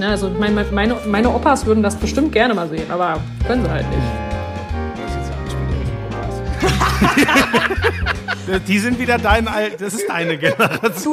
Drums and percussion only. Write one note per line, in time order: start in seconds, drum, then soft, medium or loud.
0.08 kick soft
0.08 ride medium
0.47 kick soft
0.47 snare medium
0.47 hi-hat pedal medium
0.47 ride medium
0.85 kick soft
0.85 ride medium
1.23 kick soft
1.23 snare medium
1.23 hi-hat pedal medium
1.23 ride loud
1.49 ride medium
1.62 kick soft
1.62 ride medium
2.01 kick soft
2.01 snare medium
2.01 hi-hat pedal medium
2.01 ride medium
2.26 ride medium
2.38 kick soft
2.38 ride medium
2.77 kick soft
2.77 snare medium
2.77 hi-hat pedal medium
2.77 ride medium
3.02 ride medium
3.15 kick soft
3.15 ride medium
3.40 kick medium
3.40 crash medium
3.53 hi-hat pedal medium
3.67 snare soft
3.79 snare medium
3.79 ride medium
3.92 kick soft
3.92 ride medium
4.31 kick soft
4.31 hi-hat pedal medium
4.31 ride loud
4.55 snare medium
4.55 ride medium
4.69 kick soft
4.69 ride medium
4.94 snare medium
5.07 kick soft
5.07 hi-hat pedal medium
5.07 ride medium
5.32 ride medium
5.46 kick soft
5.46 ride medium
5.71 kick loud
5.71 crash medium
5.85 hi-hat pedal medium
6.10 snare medium
6.23 kick soft
6.23 ride medium
6.48 kick medium
6.62 kick soft
6.62 hi-hat pedal medium
6.62 ride medium
6.87 ride medium
7.00 kick soft
7.00 ride medium
7.38 kick soft
7.38 hi-hat pedal medium
7.38 ride medium
7.63 ride medium
7.76 kick soft
7.76 ride medium
8.02 kick medium
8.15 kick soft
8.15 hi-hat pedal medium
8.15 ride medium
8.39 ride medium
8.53 kick soft
8.53 ride medium
8.91 snare medium
8.91 hi-hat pedal medium
9.04 snare medium
9.17 snare loud
9.29 kick medium
9.29 crash medium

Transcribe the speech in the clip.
Ne? Also ich meine, meine, meine Opas würden das bestimmt gerne mal sehen, aber können sie halt nicht. War das jetzt eine Anspielung mit den Opas? Die sind wieder dein Al das ist deine Generation.